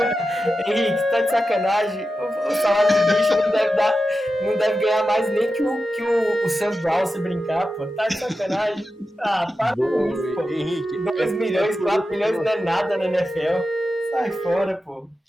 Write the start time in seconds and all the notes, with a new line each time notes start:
Already playing: F#5
0.17 F5
0.71 C#5
1.30 F5
1.87 D#5
3.59 C#5
4.21 C5
5.20 A#4
5.51 A#4
6.92 G#4
9.81 F4
10.11 G#4
10.42 F#4
11.55 G#4
12.10 A#4
12.98 C5
13.24 A#4
14.30 G#4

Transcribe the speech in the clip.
Henrique, tá de sacanagem. O, o salário do bicho não deve, dar, não deve ganhar mais nem que o, que o, o Sam Brown se brincar, pô. Tá de sacanagem. Ah, para com Boa, isso, pô. Henrique, 2 é- milhões, é por 4 isso que milhões não é nada na NFL. Sai fora, pô.